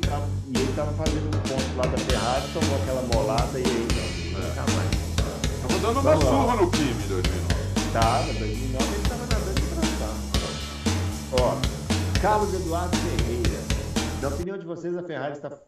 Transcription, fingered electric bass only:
\new Staff \with { instrumentName = "Fingered electric bass" } { \clef bass \time 4/4 \key d \dorian \tempo 4 = 116 g,,4 g,,8 g,,8 g,,4 e,4 | d,8 d,8 fis,8 d,8 c8 d,8 d,8 e,,8 | e,,8 e,,8 g,,8 e,,8 d,8 e,,8 e,,8 fis,,8 | g,,8 g,,8 b,,8 g,,8 f,8 g,,8 g,,8 a,,8 |
a,,8 a,,8 c,8 d,8 c,8 c,8 c,8 cis,8 | d,8 d,8 fis,8 d,8 c8 d,8 fis,8 e,,8 | e,,8 e,,8 g,,8 e,,8 d,8 e,,8 e,,8 e,,8 | }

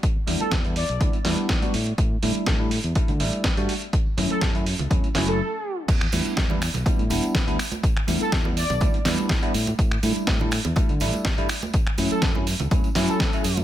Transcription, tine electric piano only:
\new Staff \with { instrumentName = "Tine electric piano" } { \time 4/4 \key e \dorian \tempo 4 = 123 r8 <g b d' e'>8. <g b d' e'>16 r8 <g b d' e'>16 r16 <g b d' e'>8. <g b d' fis'>16 r8 | r8 <g a d' e'>8. <g a d' e'>16 r8 <g a d' e'>16 r16 <g a d' e'>8. <g a d' fis'>16 r8 | r8 <fis a cis' e'>8. <fis a cis' e'>16 r8 <fis a cis' e'>16 r16 <fis a cis' e'>8 r4 | r8 <g b d' e'>8. <g b d' e'>16 r8 <g b d' e'>16 r16 <g b d' e'>8. <g b d' e'>16 r8 |
r8 <g b d' e'>8. <g b d' e'>16 r8 <g b d' e'>16 r16 <g b d' e'>8. <g b d' e'>16 r8 | r8 <g a d' e'>8. <g a d' e'>16 r8 <g a d' e'>16 r16 <g a d' e'>8. <g a d' e'>16 r8 | r8 <fis a cis' e'>8. <fis a cis' e'>16 r8 <fis a cis' e'>16 r16 <fis a cis' e'>8. <fis a cis' e'>16 r8 | }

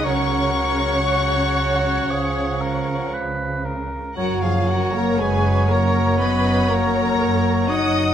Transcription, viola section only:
\new Staff \with { instrumentName = "Viola section" } { \time 4/4 \key fis \major \tempo 4 = 59 cis''2. r4 | fis'16 eis'16 fis'16 ais'16 gis'8 ais'8 b'8 ais'4 dis''8 | }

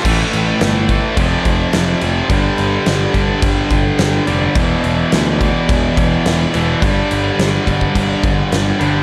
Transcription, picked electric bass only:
\new Staff \with { instrumentName = "Picked electric bass" } { \clef bass \time 4/4 \key g \mixolydian \tempo 4 = 106 a,,8 a,,8 g,,4 f,,8 f,,8 f,,8 f,,8 | g,,8 g,,8 g,,8 g,,8 g,,8 g,,8 g,,8 f,,8 | e,,8 e,,8 d,4 e,,8 e,,8 e,,8 e,,8 | g,,8 g,,8 g,,8 g,,8 g,,8 g,,8 g,,8 g,,8 | }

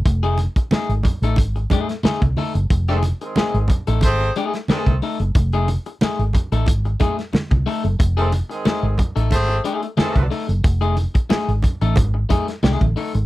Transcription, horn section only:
\new Staff \with { instrumentName = "Horn section" } { \time 4/4 \key c \dorian \tempo 4 = 91 r1 | r16 <ees a c' a'>16 r16 <ees gis c' gis'>8. r8 <a c' gis' c''>8 r8 <ees a c' a'>8 r8 | r1 | r16 <ees a c' a'>16 r16 <ees gis c' gis'>8. r8 <a c' gis' c''>8 r8 <ees a c' a'>8 r8 |
r1 | }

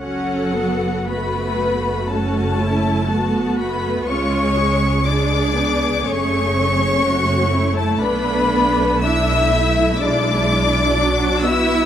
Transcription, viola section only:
\new Staff \with { instrumentName = "Viola section" } { \time 4/4 \key fis \minor \tempo 4 = 61 << { a'4 fis'4 fis'8 e'8 fis'4 | eis'8 gis'2~ gis'8 fis'8 e'8 | d'4 d'8 e'4. fis'4 | } \\ { cis'8 b8 a4 cis'4 b8 a8 | gis4 gis8 b8 a4 a4~ | a2 gis4 fis8 b8 | } >> }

